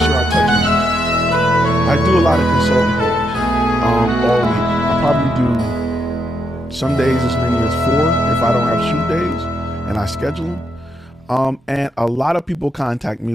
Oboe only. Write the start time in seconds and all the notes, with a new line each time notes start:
0.32 G#5
0.48 F#5
0.65 E5
1.32 B4
1.65 C#5
2.32 B4
3.00 A4
3.35 G#4
4.07 F#4
4.44 E4
6.82 E5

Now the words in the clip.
sure I touch on this. I do a lot of consulting calls um, all week. I probably do some days as many as four if I don't have shoot days and I schedule them. Um, and a lot of people contact me